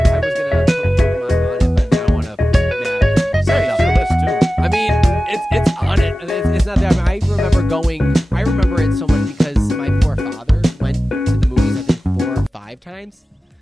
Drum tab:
HH |x-x-x-x-x-x-x-x-|x-x-x-o-x-x-x-x-|x-x-x-x-x-x-x-o-|xxx-x-x-x-o-x-x-|
SD |----o------oo-o-|----o-o----oo--o|----o------oo-o-|----o-o----oo---|
BD |o-----o---oo-o--|o--o-----o------|o-----o---oo-o--|o-o----o--o--o--|

HH |xxx-x-x-x-o-x-xx|
SD |----o------oo-o-|
BD |o--o-----oo-----|